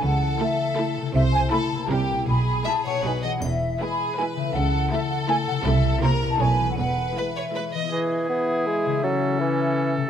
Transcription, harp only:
X:1
M:3/4
L:1/8
Q:1/4=161
K:E
V:1 name="Harp"
[C,A,EA]6 | [=C,A,EA]4 [C,_B,E=G]2 | [B,,B,EG]4 [B,,B,DF]2 | [E,B,EG]6 |
[C,A,EA]6 | [=C,A,EA]2 [C,=CE_B]2 [=B,,^CDA]2 | [E,B,EG]6 | [E,B,EG]6 |
[C,A,EA]6 |]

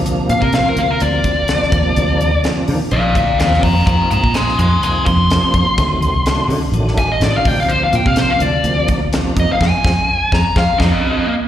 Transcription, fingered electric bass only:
X:1
M:4/4
L:1/16
Q:"Swing 16ths" 1/4=126
K:Fdor
V:1 name="Fingered electric bass" clef=bass
D,,2 B,, C,2 z D,,2 D,,2 D,,3 z E,, z | D,,2 E,, D,,3 E, z B,,,2 D,,2 E,,2 F,,2 | F,, z A,, B,,2 z F,,2 C,,2 F,,3 z F,, z | D,, z D,, C,,3 D, z =A,,,4 A,,, z D,,2- |
D,,2 B,, C,2 z D,,2 D,,2 D,,3 z F,, z | F,, z F,, z3 F,, z F,, z F,, z4 z |]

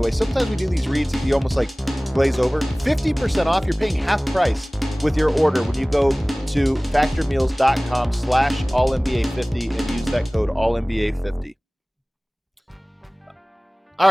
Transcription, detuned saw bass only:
X:1
M:4/4
L:1/16
Q:1/4=163
K:Ebdor
V:1 name="Detuned saw bass" clef=bass
F,,,3 C,,6- C,, F,,, F,,,3 C,, z | F,,, z2 C,,6- C,, B,,,4 D,,2- | D,,3 A,,,6- A,,, D,, D,,3 A,,, z | D,, z2 A,,,6- A,,, G,,4 D,,2- |
D,,3 A,,,6- A,,, E,,, E,,,3 B,,, z | E,,, z2 B,,,6- B,,, A,,,4 E,,,2- | E,,,3 B,,,6- B,,, E,,, E,,,3 B,,, z | F,,,12 z4 |
z16 |]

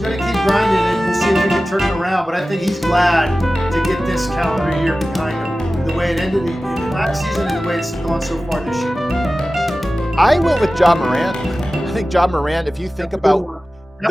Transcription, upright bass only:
X:1
M:4/4
L:1/8
Q:1/4=205
K:C
V:1 name="Upright bass" clef=bass
C,,3 A,,,3 D,,2 | D,, D,, D,, z G,,, z3 | z3 A,,,3 F,,,2- | F,,,3 G,,,3 C,,2- |
C,,3 A,,,3 F,,,2- | F,,,3 G,,,3 C,,2- | C,,3 A,,,3 F,,,2- | F,,,3 G,,,3 C,,2- |
C,,3 A,,,3 F,,,2- | F,,,3 G,,,3 C,,2 | C,,8- | C,,8 |]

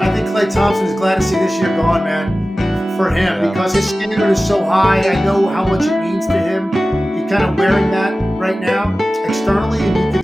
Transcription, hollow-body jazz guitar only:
X:1
M:4/4
L:1/16
Q:"Swing 16ths" 1/4=94
K:D
V:1 name="Hollow-body jazz guitar"
[G,B,DEF]8- [G,B,DEF]2 [G,B,DEF]6 | [G,B,DEF]8- [G,B,DEF]2 [G,B,DEF]6 | [A,CDEf]8- [A,CDEf]2 [A,CDEF]6 | [A,CDEF]8- [A,CDEF]2 [A,CDEF]3 [A,CDEF]3 |]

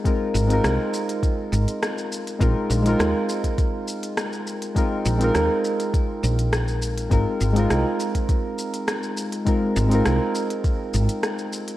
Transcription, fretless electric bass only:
X:1
M:4/4
L:1/8
Q:1/4=102
K:Ab
V:1 name="Fretless electric bass" clef=bass
z A,,, C,, z2 A,,, z2 | B,,, B,,, E,, z4 z | z B,,, E,, z2 B,,,3 | A,,, A,,, C,, z4 z |
z A,,, C,, z2 A,,, z2 |]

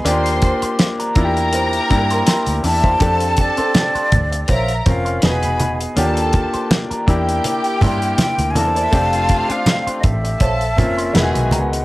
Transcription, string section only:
X:1
M:4/4
L:1/16
Q:"Swing 16ths" 1/4=81
K:F
V:1 name="String section"
[cc']4 z2 [Bb]6- [Bb]3/2 z/2 [Dd]/2 [Ee]/2 [Ff]/2 [Gg]/2 | [Aa]6 z2 [Bb]2 z2 [=B=b]2 z2 | [Aa]4 z2 [Gg]6- [Gg]3/2 z/2 [B,B]/2 [Cc]/2 [Dd]/2 [Ee]/2 | [Ff]6 z2 [Aa]2 z2 [^G^g]2 z2 |]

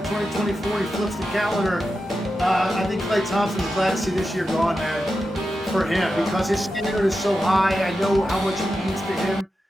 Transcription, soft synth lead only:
X:1
M:4/4
L:1/8
Q:1/4=204
K:Gm
V:1 name="Soft synth lead"
e B2 z4 b | g c' g f d g d c | B d B G F4 | z g3 f2 e2- |
e d c2 G2 z2 | z2 g3 f d d- | d4- d z b a | g g2 f g2 g2 |]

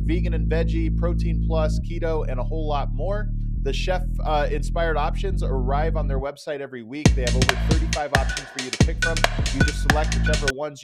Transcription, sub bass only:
X:1
M:4/4
L:1/8
Q:"Swing 16ths" 1/4=137
K:Dmix
V:1 name="Sub bass" clef=bass
A,,,8 | D,,,8 | E,,,8 | G,,,4 z4 |
A,,,4 z A,,, z2 | D,,,4 F,,, A,,,2 D,,, |]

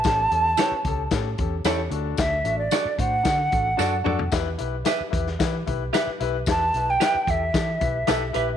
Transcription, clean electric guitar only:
X:1
M:4/4
L:1/16
Q:1/4=112
K:Em
V:1 name="Clean electric guitar"
z4 [EG^c] z6 z [EGc] z3 | z4 [FAd] z6 z [FAd] z [FAd]2 | z4 [GBe] z6 z [GBe] z3 | z4 [GBe] z6 z [GBe] z [GBe]2 |]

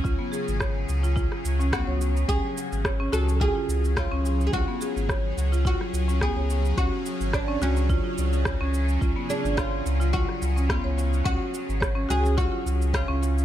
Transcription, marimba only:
X:1
M:4/4
L:1/16
Q:"Swing 16ths" 1/4=107
K:C#
V:1 name="Marimba"
E =B, G z c3 E E z2 C B, c3 | C z3 c C F C E E z2 c C z2 | E =B, G z c3 E E z2 C B, c3 | C z3 c C F C E E z2 c C z2 |
E =B, G z c3 E E z2 C B, c3 | C z3 c C F C E E z2 c C z2 |]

